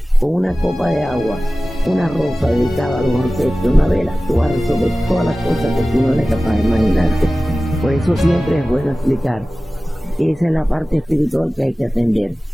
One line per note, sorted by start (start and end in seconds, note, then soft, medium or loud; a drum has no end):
0.46 2.38 C#2 soft
0.46 2.38 C#3 soft
0.46 4.32 C#4 soft
0.46 2.38 E4 soft
0.46 1.41 G#4 medium
0.46 4.31 C#5 soft
0.46 1.40 G#5 medium
0.46 2.38 G#5 soft
0.46 taiko soft
1.44 2.16 E4 medium
1.44 2.16 E5 soft
2.17 2.41 E4 medium
2.17 2.41 E5 medium
2.41 4.31 F#1 soft
2.41 4.31 F#2 soft
2.41 3.14 F#4 medium
2.41 4.31 A4 soft
2.41 3.14 F#5 medium
2.41 4.31 A5 soft
2.41 taiko medium
3.16 3.39 D4 medium
3.16 3.39 D5 soft
3.39 4.11 C#4 medium
3.39 4.10 C#5 soft
3.88 taiko medium
4.35 6.24 A#1 medium
4.35 6.25 A#2 medium
4.35 6.68 A#3 medium
4.35 5.03 F4 medium
4.35 6.68 A#4 medium
4.35 6.24 C#5 medium
4.35 6.24 F5 medium
4.35 5.04 F5 medium
4.35 taiko medium
5.05 5.30 A#4 medium
5.05 5.31 A#5 medium
5.28 5.78 G4 medium
5.28 5.80 G5 medium
5.78 6.27 F4 medium
5.78 6.28 F5 medium
5.78 taiko medium
6.26 7.97 D#2 medium
6.26 7.97 D#3 medium
6.26 7.92 D#4 medium
6.26 7.97 D#5 medium
6.26 7.93 D#5 medium
6.26 7.96 G5 medium
6.26 taiko medium
6.75 6.98 A#3 medium
6.75 taiko low-mid medium
7.00 7.24 D4 medium
7.24 7.48 C4 medium
7.24 taiko low-mid medium
7.48 7.73 A#3 medium
7.48 taiko mid medium
7.72 7.96 C4 medium
7.72 taiko mid medium
7.96 8.21 D4 medium
7.96 taiko low medium
8.18 8.47 C#2 medium
8.18 8.47 C#3 medium
8.18 8.40 C#4 medium
8.18 8.48 E4 medium
8.18 8.46 C#5 medium
8.18 8.47 C#5 medium
8.18 8.48 C#5 medium
8.18 8.46 G#5 medium
8.18 taiko medium
8.18 tam-tam medium